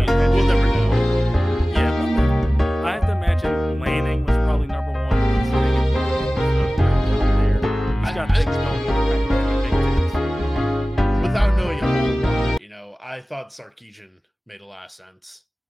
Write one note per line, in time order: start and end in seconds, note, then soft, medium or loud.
0.07 0.50 F1 loud
0.07 0.33 A#3 loud
0.07 0.33 C#4 medium
0.07 0.33 F4 loud
0.07 0.33 A#4 loud
0.33 0.88 C#4 medium
0.33 0.88 F4 medium
0.33 0.88 A#4 loud
0.50 0.72 G1 medium
0.50 0.75 A#3 medium
0.50 0.75 C#4 medium
0.50 0.75 F4 medium
0.50 0.75 G4 medium
0.75 0.92 G#1 loud
0.91 1.27 A#1 medium
0.91 1.55 A#2 medium
0.91 1.17 C4 medium
0.91 1.17 D4 medium
0.91 1.72 F4 medium
0.91 1.17 G4 medium
0.91 1.33 G#4 medium
0.91 1.17 G#4 medium
0.91 1.34 C5 medium
1.34 1.55 F2 medium
1.34 1.59 C4 medium
1.34 1.73 C4 medium
1.34 1.59 D4 medium
1.34 1.73 D4 medium
1.34 1.59 G4 medium
1.34 1.59 G#4 medium
1.34 1.76 G#4 medium
1.59 1.73 E2 medium
1.75 2.12 D#2 loud
1.75 2.39 D#3 medium
1.75 2.01 A#3 medium
1.75 2.56 A#3 medium
1.75 2.01 D#4 medium
1.75 2.56 D#4 medium
1.75 2.01 G4 medium
1.75 2.43 G4 medium
1.75 2.01 A#4 loud
2.17 2.39 C2 loud
2.17 2.43 A#3 medium
2.17 2.43 D#4 medium
2.17 2.43 G4 medium
2.17 2.43 C#5 medium
2.43 2.57 C#2 loud
2.59 2.95 D#2 loud
2.59 2.85 A#3 medium
2.59 2.85 D#4 medium
2.59 2.85 G4 medium
2.59 2.84 C#5 medium
2.85 3.01 C#5 soft
2.85 3.01 F5 medium
3.02 3.23 F2 medium
3.02 3.26 D#5 medium
3.02 3.26 G5 medium
3.27 3.41 E2 medium
3.27 3.67 C5 soft
3.27 3.67 D#5 medium
3.44 3.79 D#2 medium
3.44 4.07 D#3 medium
3.44 3.69 A#3 medium
3.44 3.69 D#4 medium
3.44 3.69 G4 medium
3.44 3.69 A#4 medium
3.86 4.21 C2 medium
3.86 4.11 A#3 medium
3.86 4.11 D#4 medium
3.86 4.11 G4 medium
3.86 4.11 C5 medium
4.28 4.63 A#1 medium
4.28 4.53 A#3 medium
4.28 4.53 D#4 medium
4.28 4.53 G4 medium
4.28 4.53 A#4 medium
4.69 5.05 C#2 medium
4.69 4.93 D#5 medium
4.69 4.93 G5 medium
4.94 5.35 C5 medium
4.94 5.34 D#5 medium
5.11 5.33 G#1 medium
5.11 5.74 G#2 medium
5.11 5.91 A#3 medium
5.11 5.36 C4 medium
5.11 5.91 C4 medium
5.11 5.36 G4 medium
5.11 5.50 G4 medium
5.11 5.37 G#4 medium
5.11 5.36 A#4 medium
5.37 5.53 A#1 medium
5.52 5.95 C2 medium
5.52 5.78 C4 medium
5.52 5.93 D#4 medium
5.52 5.93 G4 medium
5.52 5.79 G4 medium
5.52 5.79 G#4 medium
5.52 5.94 A#4 medium
5.52 5.79 C5 medium
5.94 6.16 D#2 loud
5.94 6.21 C4 medium
5.94 6.36 D#4 medium
5.94 6.36 G4 medium
5.94 6.21 G4 medium
5.94 6.21 G#4 medium
5.94 6.36 C5 loud
5.94 6.21 C5 medium
6.20 6.35 C#2 medium
6.36 6.58 C2 medium
6.36 6.62 C4 medium
6.36 6.76 D#4 medium
6.36 6.62 G4 medium
6.36 6.76 G4 medium
6.36 6.62 G#4 medium
6.36 6.62 A#4 medium
6.36 6.79 A#4 medium
6.62 6.76 F#1 medium
6.78 7.00 F1 loud
6.78 7.59 C4 medium
6.78 7.04 D#4 medium
6.78 7.59 D#4 medium
6.78 7.04 F4 medium
6.78 7.04 G4 medium
6.78 7.04 G#4 medium
6.78 7.59 G#4 medium
7.04 7.18 G#1 medium
7.20 7.56 G1 medium
7.20 7.46 D#4 medium
7.20 7.46 F4 medium
7.20 7.46 G4 medium
7.20 7.46 G#4 medium
7.62 7.84 G#1 loud
7.62 8.26 G#2 medium
7.62 7.88 C4 medium
7.62 7.88 F#4 medium
7.62 7.88 G#4 medium
7.62 7.88 A4 medium
7.87 8.02 A1 medium
8.04 8.26 F#1 medium
8.04 8.29 F#5 medium
8.04 8.29 A5 medium
8.29 8.44 F#1 loud
8.29 8.69 G#5 medium
8.46 8.68 F1 medium
8.46 8.72 C#4 medium
8.46 8.87 C#4 medium
8.46 8.72 D#4 medium
8.46 8.87 D#4 medium
8.46 8.72 F4 medium
8.46 8.86 G#4 medium
8.46 8.72 A#4 medium
8.71 8.86 A#1 medium
8.88 9.24 G#1 medium
8.88 9.14 C#4 medium
8.88 9.68 C#4 medium
8.88 9.13 D#4 medium
8.88 9.29 D#4 medium
8.88 9.13 F4 medium
8.88 9.14 G4 medium
8.88 9.30 A#4 loud
9.30 9.66 G1 medium
9.30 9.55 C#4 medium
9.30 9.55 D#4 medium
9.30 9.71 D#4 medium
9.30 9.55 F4 medium
9.30 10.10 G#4 medium
9.30 9.56 A#4 medium
9.30 9.72 C5 medium
9.72 9.93 F1 medium
9.72 9.97 C#4 medium
9.72 10.11 C#4 medium
9.72 9.97 D#4 medium
9.72 10.11 D#4 medium
9.72 9.97 F4 medium
9.72 9.98 G4 medium
9.72 10.14 A#4 medium
9.97 10.11 E2 loud
10.13 10.35 D#2 medium
10.13 10.77 D#3 medium
10.13 10.39 C#4 medium
10.13 10.94 C#4 medium
10.13 10.39 D#4 medium
10.13 10.39 F4 medium
10.13 10.94 F4 medium
10.13 10.39 G#4 medium
10.13 10.98 G#4 medium
10.39 10.53 C#2 medium
10.56 10.91 G#1 medium
10.56 10.81 C#4 medium
10.56 10.81 D#4 medium
10.56 10.81 F4 medium
10.56 10.81 G#4 medium
10.98 11.19 G1 loud
10.98 11.61 G2 medium
10.98 11.23 B3 medium
10.98 11.23 D4 medium
10.98 11.23 F4 medium
10.98 11.23 G4 medium
11.23 11.37 B1 medium
11.23 11.39 D5 soft
11.23 11.39 F5 medium
11.39 11.61 A1 medium
11.39 11.64 B4 medium
11.39 11.64 D5 medium
11.64 11.79 C#2 medium
11.64 11.81 G4 soft
11.64 12.05 B4 medium
11.81 12.02 C2 medium
11.81 12.45 C3 medium
11.81 12.57 A#3 medium
11.81 12.07 A#3 medium
11.81 12.07 C4 medium
11.81 12.23 D#4 medium
11.81 12.07 D#4 medium
11.81 12.07 G4 medium
11.81 12.21 G4 medium
12.06 12.21 C#2 medium
12.23 12.57 A#1 medium
12.23 12.48 A#3 medium
12.23 12.49 C4 medium
12.23 12.49 D#4 medium
12.23 12.57 D#4 medium
12.23 12.49 F4 medium
12.23 12.57 G4 medium
12.23 12.57 A#4 loud